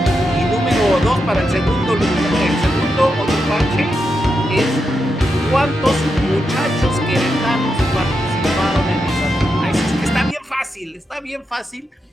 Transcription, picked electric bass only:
\new Staff \with { instrumentName = "Picked electric bass" } { \clef bass \time 4/4 \key f \lydian \tempo 4 = 93 f,,4 f,,8 a,,8 c,4 d,8 d,8 | ees,4 ees,8 g,8 bes,4 c8 c8 | ees,4 ees,8 g,8 bes,4 c8 c8 | f,,4 f,,8 a,,8 c,4 d,8 d,8 | }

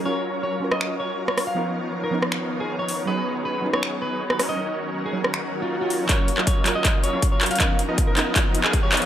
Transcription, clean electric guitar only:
\new Staff \with { instrumentName = "Clean electric guitar" } { \time 4/4 \key fis \major \tempo 4 = 159 cis''8. r16 cis''8 r16 dis''8 r16 cis''8 r16 cis''8 eis''16~ | eis''8 r8. ais'8 r4 gis'8 cis''8 r16 | b'8. r16 b'8 r16 cis''8 r16 b'8 r16 b'8 dis''16~ | dis''8 r8. gis'8 r4 eis'8 eis'8 r16 |
cis''8. r16 cis''8 r16 dis''8 r16 cis''8 r16 cis''8 eis''16~ | eis''8 r8. ais'8 r4 gis'8 cis''8 r16 | }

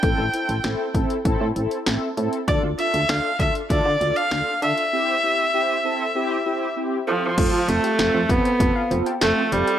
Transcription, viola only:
\new Staff \with { instrumentName = "Viola" } { \time 4/4 \key f \lydian \tempo 4 = 98 g''4 r2. | d''8 e''8 f''8 e''8 d''8. f''8. e''8~ | e''2. r8 f8~ | f8 a4 b4 r8 a8 g8 | }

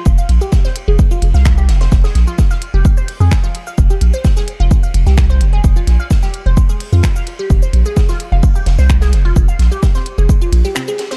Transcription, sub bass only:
\new Staff \with { instrumentName = "Sub bass" } { \clef bass \time 4/4 \key f \minor \tempo 4 = 129 f,,16 r16 bes,,16 r4 f,,16 r8 f,,16 c,8. f,,8 | f,,16 r16 bes,,16 r4 f,,16 r8. f,16 r4 | f,,16 r16 bes,,16 r4 f,,16 r8 f,,16 c,8. f,,8 | f,,16 r16 bes,,16 r4 f,,16 r8. f,16 r4 |
f,,16 r16 bes,,16 r4 f,,16 r8 f,,16 c,8. f,,8 | f,,16 r16 bes,,16 r4 f,,16 r8 bes,,16 r4 r16 | }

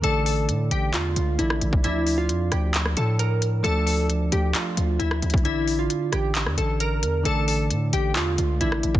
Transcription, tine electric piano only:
\new Staff \with { instrumentName = "Tine electric piano" } { \time 4/4 \key d \minor \tempo 4 = 133 <d a d' a' d''>2. <e a d' a' d''>4 | <f d' d''>1 | <f a d' a' d''>1 | <d d' d''>1 |
<d a d' a' d''>2. <e a d' a' d''>4 | }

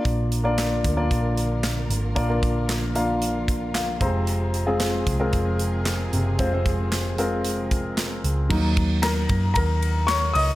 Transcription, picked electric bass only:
\new Staff \with { instrumentName = "Picked electric bass" } { \clef bass \time 4/4 \key f \phrygian \tempo 4 = 114 bes,,4. d,8 bes,,4. aes,,8 | bes,,2.~ bes,,8 f,,8~ | f,,4. c,8 f,,4. ges,,8 | f,,2.~ f,,8 des,8 |
ees,4. ges,8 ees,4. des,8 | }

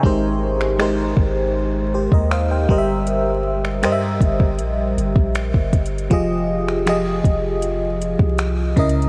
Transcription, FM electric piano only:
\new Staff \with { instrumentName = "FM electric piano" } { \time 4/4 \key f \minor \tempo 4 = 79 << { fes''16 r2 r16 <g' c''>16 <bes' ees''>16 <c'' f''>16 <c'' g''>8 r16 | r1 | r1 | } \\ { <aes ees' g' bes' c''>8 r8 <aes ees' g' bes' c''>4. r4 <g g' bes' c'' ees'' e''>8~ | <g g' bes' c'' ees'' e''>8 r8 <g g' bes' c'' ees'' e''>4. r4. | <f f' g' aes' ees''>8 r8 <f f' g' aes' ees''>4. r4 <des des' fes' bes' ees''>8 | } >> }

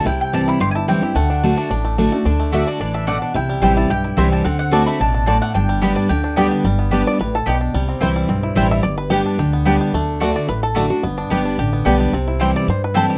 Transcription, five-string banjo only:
\new Staff \with { instrumentName = "Five-string banjo" } { \time 4/4 \key g \major \tempo 4 = 219 << { r1 | r1 | r1 | r1 |
r1 | r1 | r4. d''8 b'8 a'8 g'4~ | g'4. r2 e''8 |
d''8 b'8 g'2~ g'8 r8 | r4. d''8 b'8 a'8 d'4~ | d'4. r2 r8 | r4. d''8 c''8 b'8 a'4 | } \\ { e'4 g'8 e'8 g'8 e'8 c'8 g'8 | a8 d'8 a8 d'8 d'8 a8 d'8 a8 | d'8 a8 d'8 d'8 d'8 d'8 d'8 d'8 | e'8 g8 g'8 e'8 g'8 e'8 c'8 g'8 |
c'4 d'8 a8 d'8 d'8 d'8 a8 | d'8 g8 g'8 d'8 g'8 d'8 b8 g'8 | g8 b8 d'4. r4 d'8 | g8 c'8 e'8 g8 c'8 e'8 g4 |
r4. d'8 g'8 b8 d'8 g'8 | a4 a4. r4 d'8 | b8 d'8 g'8 d'8 g'8 b8 d'8 g'8 | c'8 e'8 g'4. r4 g'8 | } >> }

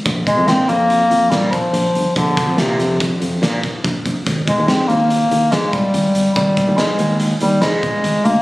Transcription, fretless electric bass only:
\new Staff \with { instrumentName = "Fretless electric bass" } { \clef bass \time 5/4 \key aes \lydian \tempo 4 = 143 bes,,8 r16 f,16 bes,8 f,4 f,8 bes,8 r8 bes,,16 r16 g,,16 r16 | bes,,8 r16 f,16 bes,8 f,4 f,8 bes,8 r8 bes,,16 r16 bes,,16 r16 | aes,,8 r16 ees,16 aes,8 ees,4 ees,8 aes,8 r8 aes,,16 r16 g,,16 r16 | aes,,8 r16 ees,16 aes,8 ees,4 ees,8 aes,8 r8 aes,,16 r16 d,16 r16 | }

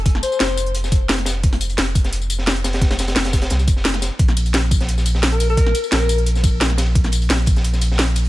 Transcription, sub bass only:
\new Staff \with { instrumentName = "Sub bass" } { \clef bass \time 4/4 \key f \major \tempo 4 = 174 f,,8 r8 f,,2.~ | f,,4 f,,2.~ | f,,4 f,,4 c,8 f,,4 r8 | bes,,1~ |
bes,,8 r8 bes,,2.~ | bes,,4 bes,,2. | }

